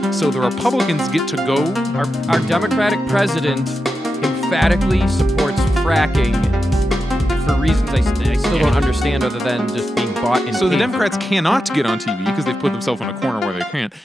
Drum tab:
HH |xxxx-xoxxxxxx-x-|xxxx-xxxxxxxx-x-|xxxx-xoxxxxxx-x-|xxxx-xxxxxxxx-x-|
SD |--------o-------|--------o-------|--------o---o---|--------o-------|
BD |----------------|----------------|----------------|o--o--o---oo----|

HH |xxxx-xoxxxxxx-x-|xxxx-xxxxxxxx-x-|xxxx-xoxxxxxx-x-|----------------|
SD |--------o-------|--------o-------|--------o---o---|----------------|
BD |o--o--o----o--o-|o--o--o---oo----|----------------|----------------|

HH |----------------|
SD |----------------|
BD |----------------|